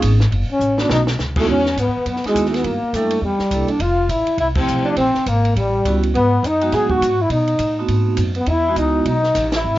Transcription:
0.02 upright bass G#1, kick, hi-hat pedal, ride
0.20 snare
0.31 upright bass F#1, kick, ride
0.49 trombone C#4, muted upright bass stroke
0.59 upright bass A1, hi-hat pedal
0.78 vibraphone A3 B3 C#4 D#4 F#4, trombone D4, snare
0.89 upright bass B1, trombone D#4, snare
1.07 snare
1.19 upright bass C#2, snare, hi-hat pedal
1.36 vibraphone G#3 B3 D#4 E4 F#4, trombone A3, kick, crash
1.40 tenor saxophone A3
1.47 upright bass E2, trombone C#4, tenor saxophone C#4, kick
1.65 snare
1.77 upright bass G#2, tenor saxophone B3, trombone B3, kick, hi-hat pedal, ride
1.87 upright bass E2
1.96 upright bass D#2
2.06 upright bass F#2, tenor saxophone B3, kick, ride
2.10 trombone B3
2.16 snare
2.24 vibraphone G#3 B3 D#4 E4 F#4, muted upright bass stroke, snare, ride
2.28 tenor saxophone G#3, trombone G#3
2.35 upright bass D#2, kick, hi-hat pedal, ride
2.45 tenor saxophone A3, snare
2.51 trombone A3, tenor saxophone B3, snare, ride
2.56 trombone B3
2.64 upright bass G2, trombone A#3, tenor saxophone A#3, kick, ride
2.82 muted upright bass stroke
2.93 upright bass F#2, vibraphone G3 A#3 D4 E4 A4, trombone A3, tenor saxophone A3, kick, hi-hat pedal, ride
3.11 ride
3.22 upright bass E2, trombone G3, kick
3.26 tenor saxophone G3
3.39 muted upright bass stroke, snare
3.51 upright bass C2, vibraphone G3 A#3 D4 E4 A4, kick, hi-hat pedal, ride
3.69 trombone D4, tenor saxophone D4, muted upright bass stroke, ride
3.80 upright bass F1, trombone F4, tenor saxophone F4, kick, ride
4.09 upright bass A1, tenor saxophone E4, trombone E4, kick, hi-hat pedal, ride
4.27 muted upright bass stroke, ride
4.38 upright bass C2, tenor saxophone E4, trombone E4, kick, ride
4.55 vibraphone F3 A3 C4 E4 G4, tenor saxophone C4, trombone C4, kick, crash
4.68 upright bass B1, hi-hat pedal
4.85 tenor saxophone D4, muted upright bass stroke
4.90 trombone D4
4.97 upright bass A#1, tenor saxophone C4, trombone C4, kick, ride
5.14 muted upright bass stroke, snare
5.26 upright bass G#1, tenor saxophone A#3, trombone A#3, kick, hi-hat pedal, ride
5.45 ride
5.56 upright bass A1, tenor saxophone G3, trombone G3, kick, ride
5.85 upright bass C#2, vibraphone G3 B3 C#4 E4 F#4, kick, hi-hat pedal, ride
6.03 ride
6.14 upright bass G#2, tenor saxophone B3, trombone B3, kick, ride
6.43 upright bass F#2, tenor saxophone D#4, kick, hi-hat pedal, ride
6.47 trombone D#4
6.61 vibraphone F#3 G#3 B3 D#4 F#4, ride
6.72 upright bass A2, tenor saxophone G#4, trombone G#4, kick, snare, ride
6.90 tenor saxophone F#4, trombone F#4, kick
7.01 upright bass G#2, kick, hi-hat pedal, ride
7.22 tenor saxophone E4, trombone E4
7.30 upright bass B2, tenor saxophone D#4, trombone D#4, kick, ride
7.48 ride
7.59 upright bass A2, kick, hi-hat pedal, ride
7.79 vibraphone A3 B3 C4 D#4 F#4
7.88 upright bass G#2, kick, ride
8.17 upright bass F#2, kick, hi-hat pedal, ride
8.35 tenor saxophone B3, ride
8.39 trombone B3
8.46 upright bass E2, tenor saxophone E4, trombone E4, kick, ride
8.67 vibraphone G#3 B3 D#4 E4 F#4
8.76 upright bass C#2, tenor saxophone D#4, trombone D#4, kick, hi-hat pedal, ride
9.05 upright bass B1, tenor saxophone D#4, trombone D#4, kick, ride
9.23 snare
9.35 upright bass A1, kick, snare, hi-hat pedal, ride
9.52 trombone E4, tenor saxophone E4, snare, ride
9.64 upright bass G#1
9.74 snare

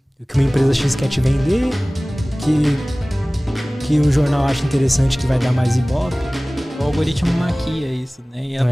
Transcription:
0.34 fingered electric bass A1, tonewheel organ G3 A3 D4, analog synth lead A3, kick, ride, tambourine
0.47 analog synth lead B3, snare, tambourine
0.57 tine electric piano B3 D4 E4 G4, ride, tambourine
0.70 fingered electric bass A1, analog synth lead E4, tambourine
0.80 analog synth lead G3, snare, clap, ride, tambourine
0.93 analog synth lead E4, snare, tambourine
1.03 analog synth lead G3, ride, tambourine
1.16 kick, tambourine
1.26 kick, ride, tambourine
1.39 snare
1.49 analog synth lead G3, kick, ride, tambourine
1.62 tine electric piano B3 D4 E4 G4, muted fingered electric bass stroke, snare, tambourine
1.72 fingered electric bass G2, snare, clap, open hi-hat, tambourine
1.86 fingered electric bass E2
1.95 fingered electric bass E2, analog synth lead A3, ride, tambourine
2.08 fingered electric bass A1, analog synth lead G3, tambourine
2.18 fingered electric bass A1, kick, ride, tambourine
2.31 analog synth lead A3, ride, tambourine
2.42 analog synth lead B3, tine electric piano B3 D4 E4 G4, ride, tambourine
2.55 fingered electric bass A1, tambourine
2.65 snare, clap, ride, tambourine
2.78 analog synth lead B3, snare, tambourine
2.88 kick, ride, tambourine
3.01 analog synth lead A3, kick, tambourine
3.11 fingered electric bass G2, analog synth lead G3, ride, tambourine
3.24 fingered electric bass E2, kick
3.34 fingered electric bass A1, kick, ride, tambourine
3.47 fingered electric bass A2, tine electric piano B3 D4 E4 G4, snare, tambourine
3.57 analog synth lead B3, clap, ride, tambourine
3.70 analog synth lead B3
3.80 fingered electric bass C2, tonewheel organ C3 A#3 F4, ride, tambourine
3.93 analog synth lead C4, tambourine
4.03 fingered electric bass C2, analog synth lead C4, kick, ride, tambourine
4.16 analog synth lead E4, snare, tambourine
4.26 tine electric piano D4 F4 G4 A#4, soft synth lead D5, ride, tambourine
4.39 fingered electric bass C2, analog synth lead G4, tambourine
4.49 analog synth lead A#3, snare, clap, ride, tambourine
4.62 analog synth lead G4, snare, tambourine
4.73 analog synth lead A#3, ride, tambourine
4.86 kick, tambourine
4.96 kick, ride, tambourine
5.09 snare
5.19 analog synth lead A#3, kick, ride, tambourine
5.32 tine electric piano D4 F4 G4 A#4, muted fingered electric bass stroke, snare, tambourine
5.42 fingered electric bass A#2, snare, clap, open hi-hat, tambourine
5.55 fingered electric bass G2, soft synth lead G5
5.65 fingered electric bass G2, analog synth lead C4, soft synth lead G5, ride, tambourine
5.78 fingered electric bass C2, analog synth lead A#3, tambourine
5.88 fingered electric bass C2, kick, ride, tambourine
6.01 analog synth lead C4, ride, tambourine
6.11 tine electric piano D4 F4 G4 A#4, analog synth lead E4, soft synth lead F5, kick, ride, tambourine
6.24 fingered electric bass C2, soft synth lead F5, snare, tambourine
6.34 snare, clap, ride, tambourine
6.47 analog synth lead E4, snare, tambourine
6.57 snare, ride, tambourine
6.70 analog synth lead C4, snare, tambourine
6.80 fingered electric bass A#2, analog synth lead A#3, kick, ride, tambourine
6.93 fingered electric bass G2, snare, ride
7.03 fingered electric bass C2, snare, tambourine
7.16 fingered electric bass C3, kick, ride, tambourine
7.27 analog synth lead E4, snare, clap, ride, tambourine
7.39 analog synth lead E4, tambourine
7.49 fingered electric bass A1, tonewheel organ A2 A3 C4 E4 E5, analog synth lead A3, tine electric piano A3 C4 E4 C5, kick, crash

